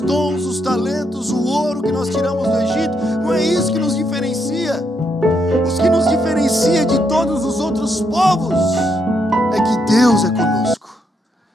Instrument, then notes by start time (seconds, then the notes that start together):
felt piano
0.02 F#2 F#4
0.68 F#3 A3 C#4
1.28 F#3 A3 C#4
1.83 F#2 A4
2.15 C#4 C#5
2.44 A3 E5
2.70 B3 F#5
3.01 A3
3.28 F#3 B4
3.56 A2 C#5
3.87 C#4
4.17 B3
4.44 C#4
4.72 B3
4.99 E3
5.22 F2 A4
5.51 C4 C5
5.79 A3 E5
6.06 B3 F5
6.36 A3
6.62 F3 B4
6.89 C#2 C#5
7.18 C#4
7.45 G#3
7.70 A3
7.96 G#3
8.26 E3
8.51 F#2 E5
8.77 C#4 F#5
9.07 A3
9.32 B3 B5
9.58 A3 A5
9.88 C#3
10.10 A2 G#5
10.39 C#4 F#5
10.65 B3 E5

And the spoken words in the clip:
dons, os talentos, o ouro que nós tiramos do Egito, não é isso que nos diferencia. Os que nos diferencia de todos os outros povos é que Deus é conosco.